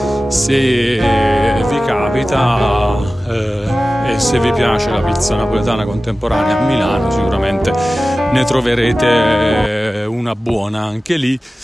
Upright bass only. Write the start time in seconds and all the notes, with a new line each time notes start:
Already playing: C#2
0.35 G#1
1.01 F#1
1.67 C#2
2.34 B1
3.00 F#1
3.66 A#1
4.32 F1
4.97 F1
5.30 G#1
5.64 A#1
6.29 D#2
6.83 muted upright bass stroke
6.94 C2
7.49 muted upright bass stroke
7.61 F2
8.26 A#1
8.92 D#2
9.59 A#1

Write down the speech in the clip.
se vi capita eh, e se vi piace la pizza napoletana contemporanea a Milano sicuramente ne troverete eh, una buona anche lì.